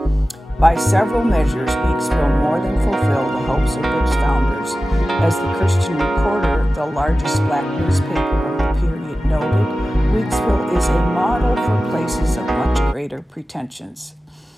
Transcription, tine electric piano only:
X:1
M:4/4
L:1/16
Q:"Swing 16ths" 1/4=111
K:G#dor
V:1 name="Tine electric piano"
z4 z [B,DFA]4- [B,DFA] z2 [B,DFA]2 z [B,DFc]- | [B,DFc]3 z2 [B,DFA]4- [B,DFA] z2 [B,DFA]2 [CEGA]2- | [CEGA]4 z [CEGA]4- [CEGA] z2 [CEGA]2 z [CEGA] | z4 z [CDFA]4- [CDFA] z2 [CDFG]2 z [CDFA] |
z4 z [B,DFA]4- [B,DFA] z2 [B,DFG]2 z [B,DFGA]- | [B,DFGA]3 z2 [A,B,DFA]4- [A,B,DFA] z2 [B,DFG]2 [CEGA]2 |]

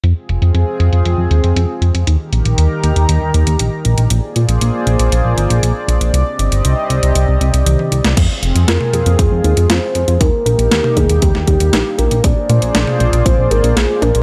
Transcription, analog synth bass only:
X:1
M:4/4
L:1/16
Q:1/4=118
K:Fdor
V:1 name="Analog synth bass" clef=bass
F,, z F,,, F,, F,, z F,, F,, F,, F,, E,, F,, F,, z F,, F,, | E,, z B,,, B,,, E,, z E,, E,, E,, E,, E,, E,, B,,, z B,,, B,,, | B,,, z B,, B,,, B,,, z B,,, B,,, B,,, B,,, A,,, B,,, B,,, z B,,, B,,, | C,, z G,,, G,,, C,, z C,, C,, C,, C,, C,, C,, C,, z C,, C,, |
F,, z F,,, F,, F,, z F,, F,, F,, F,, E,, F,, F,, z F,, F,, | E,, z B,,, B,,, E,, z E,, E,, E,, E,, E,, E,, B,,, z B,,, B,,, | B,,, z B,, B,,, B,,, z B,,, B,,, B,,, B,,, A,,, B,,, B,,, z B,,, B,,, |]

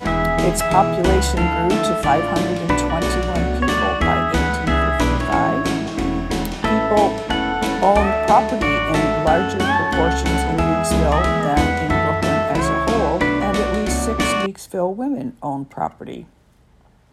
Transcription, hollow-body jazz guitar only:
X:1
M:4/4
L:1/8
Q:"Swing" 1/4=182
K:A
V:1 name="Hollow-body jazz guitar"
[E,G,B,EG] z [E,G,B,EG] z [E,G,B,EG] z [E,G,B,EG] z | [D,=F,A,E] z [D,F,A,E] z [D,F,A,E] z [D,F,A,E] z | [B,,F,A,DF] z [B,,F,A,DF] z [B,,F,A,DF] z [B,,F,A,DF] z | [E,B,DG] z [E,B,DG] z [E,B,DG] z [E,B,DG] z |
[C,E,A,CF] z [C,E,A,CF] z [C,E,A,CF] z [C,E,A,CF] z | [A,CEB] z [A,CEB] z [A,CEB] z [A,CEB] z | [D,F,A,DF] z [D,F,A,DF] z [D,F,A,DF] z [D,F,A,DF] z | [C,F,A,CF] z [C,F,A,CF] z [C,F,A,CF] z [C,F,A,CF] z |
[E,G,B,EG] z [E,G,B,EG] z [E,G,B,EG] z [E,G,B,EG] z | [C,E,A,CF] z [C,E,A,CF] z [C,E,A,CF] z [C,E,A,CF] z | [B,,F,A,DF] z [B,,F,A,DF] z [B,,F,A,DF] z [B,,F,A,DF] z |]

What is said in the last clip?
Its population grew to 521 people by 1855. People owned property in larger proportions in Weeksville than in Brooklyn as a whole, and at least six Weeksville women owned property.